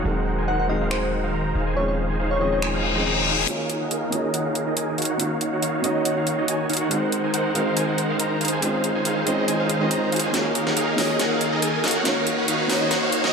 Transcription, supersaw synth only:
0.05 D#3 D#4 A#4 C5 F#5
0.38 D#3 D#4 A#4 C5 G#5
0.48 D#3 D#4 A#4 C5 F#5
0.69 D#3 D#4 A#4 C5 F5
0.81 D#3 D#4 A#4 C5 F5
0.91 D#3 D#4 A#4 C5 G#5
1.02 D#3 D#4 A#4 C5 F#5
1.24 D#3 D#4 A#4 C5 F5
1.34 D#3 D#4 A#4 C5 A#5
1.55 D#3 D#4 G#4 C5 F5
1.67 D#3 D#4 G#4 C5 G#5
1.77 D#3 D#4 G#4 C5 F5
2.10 D#3 D#4 G#4 C5 G#5
2.20 D#3 D#4 G#4 C5 F5
2.41 D#3 D#4 G#4 C5 D#5
2.52 D#3 D#4 G#4 C5 D#5
2.62 D#3 D#4 G#4 C5 G#5
2.74 D#3 D#4 G#4 C5 F5
2.95 D#3 D#4 G#4 C5 D#5
3.05 D#3 D#4 G#4 C5 A#5
3.27 D#3 D#4 G#4 C5 F5
3.38 D#3 D#4 G#4 C5 G#5
3.48 D#3 D#4 G#4 A#4 F5
3.81 D#3 D#4 G#4 A#4 F#5
3.91 D#3 D#4 G#4 A#4 F5
4.12 D#3 D#4 G#4 A#4 D#5
4.24 D#3 D#4 G#4 A#4 D#5
4.34 D#3 D#4 G#4 A#4 F#5
4.45 D#3 D#4 G#4 A#4 F5
4.67 D#3 D#4 G#4 A#4 D#5
4.77 D#3 D#4 G#4 A#4 G#5
4.98 D#3 D#4 F#4 C#5 F5
5.10 D#3 D#4 F#4 C#5 F#5
5.19 D#3 D#4 F#4 C#5 F5
5.53 D#3 D#4 F#4 C#5 F#5
5.62 D#3 D#4 F#4 C#5 F5
5.84 D#3 D#4 F#4 C#5 D#5
5.95 D#3 D#4 F#4 C#5 D#5
6.05 D#3 D#4 F#4 C#5 F#5
6.17 D#3 D#4 F#4 C#5 F5
6.38 D#3 D#4 F#4 C#5 D#5
6.48 D#3 D#4 F#4 C#5 G#5
6.69 D#3 D#4 F#4 C#5 F5
6.81 D#3 D#4 F#4 C#5 F#5
6.91 D#3 D#4 A#4 C5 F#5
7.24 D#3 D#4 A#4 C5 G#5
7.34 D#3 D#4 A#4 C5 F#5
7.55 D#3 D#4 A#4 C5 F5
7.67 D#3 D#4 A#4 C5 F5
7.77 D#3 D#4 A#4 C5 G#5
7.88 D#3 D#4 A#4 C5 F#5
8.10 D#3 D#4 A#4 C5 F5
8.19 D#3 D#4 A#4 C5 A#5
8.41 D#3 D#4 G#4 C5 F5
8.52 D#3 D#4 G#4 C5 G#5
8.62 D#3 D#4 G#4 C5 F5
8.95 D#3 D#4 G#4 C5 G#5
9.05 D#3 D#4 G#4 C5 F5
9.27 D#3 D#4 G#4 C5 D#5
9.38 D#3 D#4 G#4 C5 D#5
9.48 D#3 D#4 G#4 C5 G#5
9.59 D#3 D#4 G#4 C5 F5
9.81 D#3 D#4 G#4 C5 D#5
9.91 D#3 D#4 G#4 C5 A#5
10.12 D#3 D#4 G#4 C5 F5
10.24 D#3 D#4 G#4 C5 G#5
10.34 D#3 D#4 G#4 A#4 F5
10.67 D#3 D#4 G#4 A#4 F#5
10.77 D#3 D#4 G#4 A#4 F5
10.98 D#3 D#4 G#4 A#4 D#5
11.09 D#3 D#4 G#4 A#4 D#5
11.19 D#3 D#4 G#4 A#4 F#5
11.31 D#3 D#4 G#4 A#4 F5
11.52 D#3 D#4 G#4 A#4 D#5
11.62 D#3 D#4 G#4 A#4 G#5
11.84 D#3 D#4 F#4 C#5 F5
11.95 D#3 D#4 F#4 C#5 F#5
12.05 D#3 D#4 F#4 C#5 F5
12.38 D#3 D#4 F#4 C#5 F#5
12.48 D#3 D#4 F#4 C#5 F5
12.69 D#3 D#4 F#4 C#5 D#5
12.81 D#3 D#4 F#4 C#5 D#5
12.91 D#3 D#4 F#4 C#5 F#5
13.02 D#3 D#4 F#4 C#5 F5
13.24 D#3 D#4 F#4 C#5 D#5

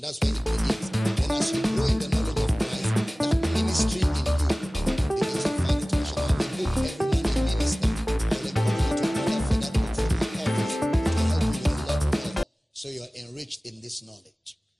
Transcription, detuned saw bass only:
0.22 A1
0.46 A1
0.58 A1
0.93 A2
1.18 A1
1.77 C2
2.12 A1
2.36 A1
2.49 A1
2.84 A2
3.44 E2
3.79 A1
4.02 D2
4.27 D2
4.39 D2
4.74 D1
4.98 D2
5.58 F2
5.93 D2
6.17 D2
6.29 D2
6.65 D1
7.25 A1
7.60 D2
7.83 A1
8.07 A1
8.20 A1
8.55 A2
8.79 A1
9.39 C2
9.75 A1
9.98 A1
10.10 A1
10.46 A2
11.06 E2
11.41 A1
11.66 D2
11.88 D2
12.01 D2
12.36 D1

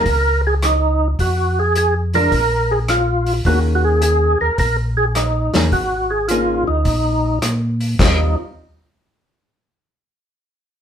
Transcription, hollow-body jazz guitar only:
2.14 F3 G#3 D4
3.46 D#3 A#3 C#4 G#4
5.54 D#3 A#3 C#4 G#4
6.31 D#3 A#3 C#4 G#4
8.00 D#3 G3 C4 F4

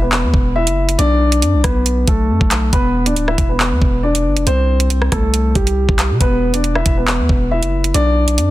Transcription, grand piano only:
0.02 B3 B4
0.56 E4 E5
0.99 D4 D5
1.63 B3 B4
2.08 A3 A4
2.73 B3 B4
3.06 D4 D5
3.28 E4 E5
3.49 B3 B4
4.03 D4 D5
4.47 C4 C5
5.12 A3 A4
5.55 G3 G4
6.21 B3 B4
6.54 D4 D5
6.76 E4 E5
6.98 B3 B4
7.51 E4 E5
7.94 D4 D5

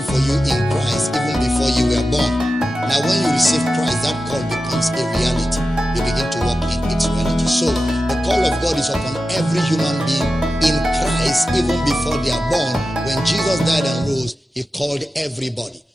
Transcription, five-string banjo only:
Already playing: F#4 A4
0.08 A3
0.29 C#4
0.50 F#4
0.71 A3
0.92 C#4
1.13 A4
1.34 B3
1.56 D#4
1.77 F#4
1.98 B3
2.19 D#4
2.40 F#4
2.61 A3
2.83 E4
3.03 A4
3.25 E4
3.46 A3
3.67 A4
3.88 A3
4.09 E4
4.30 A3
4.52 A4
4.73 E4
4.94 C#4
5.15 A3
5.36 E4
5.57 A3
5.78 A4
5.99 E4
6.20 C#4
6.41 B3
6.62 E4
6.83 B3
7.04 E4
7.25 E4
7.46 B3
7.67 A3
7.76 B3
7.88 E4
8.09 B3
8.30 E4
8.52 E4
8.73 E4
8.94 A3
9.15 C#4
9.36 E4
9.58 A4
9.79 C#4
10.00 E3
10.21 A3
10.42 E4
10.63 A3
10.84 A4
11.05 E4
11.27 A3
11.48 B3
11.69 E4
11.90 B3
12.11 E4
12.32 E4
12.54 B3
12.75 A3
12.96 E4
13.17 A3
13.39 A4
13.60 E4
13.81 C#4

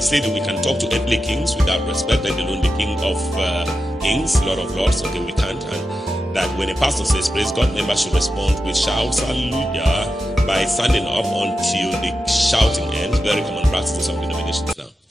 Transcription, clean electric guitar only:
Already playing: D3
0.06 A#3 F4 A4
0.40 A#3 F4 A4
0.57 G3 A#3 F4
0.91 G3 A#3 F4 A4
1.26 G3 A#3 F4 A4
1.43 A#3 F4 A4
1.60 D3 C4 G4 A4
2.29 D3 C4 G4 A4
2.63 D3 C4 G4 A4
2.80 C4 G4 A4
3.15 C4 G4 A4
3.32 D3 C4 G4 A4
3.67 D3 C4 G4 A4
4.00 D3 C4 G4 A4
4.18 C4 G4 A4
4.35 G3 A#3 F4 A4
5.03 G3 A#3 F4 A4
5.38 G3 A#3 F4 A4
5.55 A#3 F4 A4
5.89 A#3 F4 A4
6.07 G3 A#3 F4
6.41 G3 A#3 F4 A4
6.75 G3 A#3 F4 A4
6.92 A#3 F4 A4
7.09 D3 C4 G4 A4
7.78 D3 C4 G4 A4
8.13 D3 C4 G4 A4
8.30 C4 G4 A4
8.64 C4 G4 A4
8.82 D3 C4 G4 A4
9.16 D3 C4 G4 A4
9.50 D3 C4 G4 A4
9.68 C4 G4 A4
9.85 G3 A#3 F4 A4
10.54 G3 A#3 F4 A4
10.88 G3 A#3 F4 A4
11.06 A#3 F4 A4
11.41 A#3 F4 A4
11.58 G3 A#3 F4
11.93 G3 A#3 F4 A4
12.27 G3 A#3 F4 A4
12.44 A#3 F4 A4
12.61 D3 C4 G4 A4
13.30 D3 C4 G4 A4
13.65 D3 C4 G4 A4
13.81 C4 G4 A4
14.16 C4 G4 A4
14.32 D3 C4 G4 A4
14.67 D3 C4 G4 A4

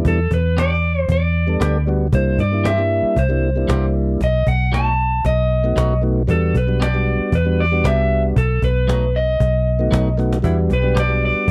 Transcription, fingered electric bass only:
0.05 E2
0.31 E2
1.08 E2
1.60 D2
2.13 C2
2.39 G2
3.03 muted fingered electric bass stroke
3.16 C2
3.68 C2
4.20 B1
4.47 B1
5.24 B1
5.76 B1
6.28 E2
6.55 B1
7.19 muted fingered electric bass stroke
7.32 E2
7.84 C2
8.36 B1
8.62 B1
9.40 B1
9.92 B1
10.44 E2
10.70 B1
11.35 muted fingered electric bass stroke

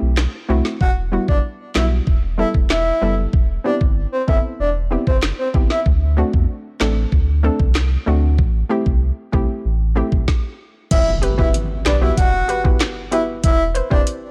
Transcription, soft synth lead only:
0.81 F#5
1.28 D5
1.76 E5
2.39 E5
2.70 E5
3.65 D5
4.12 C5
4.28 E5
4.60 D5
5.07 C5
5.39 C5
5.70 E5
10.91 E5
11.38 E5
11.86 D5
12.02 E5
12.17 F#5
13.12 E5
13.44 E5
13.91 D5

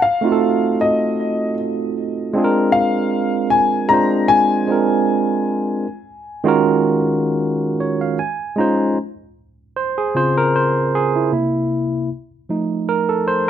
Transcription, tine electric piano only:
0.21 A3 C4 D#4 F4
0.26 F#4
0.32 A4
2.33 G#3 C4 D4 F4
2.38 G#4
2.44 A#4
3.89 G#3 C4 D4 F4
3.93 C5
4.67 G#3 C4 D4 F4
4.72 A#4
6.44 D#3 G#3 C#4 F4 F#4
6.48 A#4
7.80 C#5
8.01 F5
8.19 G#5
8.56 G#3 C#4 D#4 F4 A#5
8.61 C5
9.76 C5
9.98 G#4
10.15 C#3 C4 F4 C5
10.38 A#4
10.56 C5
10.95 G#4
11.16 E4
11.32 C3 A#3 E4
12.49 F3 A3 D#4
12.89 A#4
13.09 A4
13.28 C5

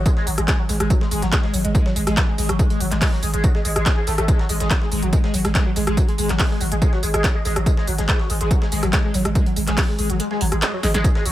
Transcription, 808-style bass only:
0.27 G#1
0.38 G#1
0.69 G#1
0.80 G#1
1.11 G#1
1.22 G#1
1.54 G#1
1.65 G#1
1.96 G#1
2.07 G#1
2.38 G#1
2.49 G#1
2.80 G#1
2.91 G#1
3.23 G#1
3.34 G#1
3.65 G#1
3.76 G#1
4.07 G#1
4.18 G#1
4.49 G#1
4.60 G#1
4.92 G#1
5.03 G#1
5.34 G#1
5.45 G#1
5.76 G#1
5.87 G#1
6.18 G#1
6.29 G#1
6.61 G#1
6.72 G#1
7.03 G#1
7.14 G#1
7.45 G#1
7.56 G#1
7.88 G#1
7.99 G#1
8.30 G#1
8.41 G#1
8.72 G#1
8.83 G#1
9.14 G#1
9.25 G#1
9.57 G#1
9.68 G#1
9.99 G#1
10.10 G#1
10.41 G#1
10.52 G#1
10.83 G#1
10.94 G#1
11.26 G#1

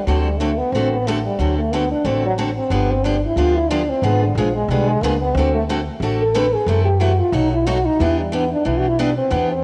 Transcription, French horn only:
0.05 F#3
0.23 G3
0.38 A3
0.58 B3
0.71 C4
0.92 B3
1.07 A3
1.25 G3
1.39 F#3
1.58 A3
1.73 B3
1.92 D4
2.06 C4
2.26 F#3
2.58 C4
2.72 B3
2.90 C4
3.06 D4
3.25 E4
3.37 F4
3.56 E4
3.69 D4
3.89 C4
4.03 B3
4.23 D3
4.37 F3
4.55 G#3
4.70 G3
4.88 G#3
5.02 A#3
5.21 B3
5.34 C4
5.55 A3
6.22 A4
6.35 B4
6.54 G#4
6.68 A4
6.85 G4
7.00 F#4
7.19 F4
7.34 D#4
7.53 E4
7.66 F#4
7.85 D#4
8.00 E4
8.20 G3
8.33 B3
8.52 D4
8.66 E4
8.78 F#4
8.88 E4
8.99 D4
9.17 C4
9.31 B3
9.51 C4

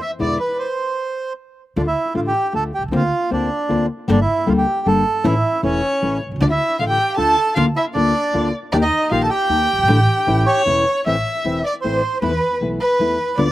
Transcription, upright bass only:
0.21 E2
1.76 D2
2.15 A1
2.54 D2
2.79 B1
2.83 C2
2.88 C#2
2.93 D2
3.32 D2
3.70 D2
4.10 G1
4.48 D2
4.86 G1
5.25 A1
5.63 E1
6.02 A1
6.27 B1
6.32 C2
6.36 C#2
6.40 D2
6.79 A1
7.18 D2
7.57 D2
7.96 D2
8.34 D2
8.73 D#2
9.11 A#1
9.49 D#2
9.73 F#1
9.78 G1
9.83 G#1
9.88 A1
10.28 A1
10.67 E1
11.06 A1
11.45 E1
11.84 A1
12.22 E2
12.61 B1
13.00 E2
13.38 D2

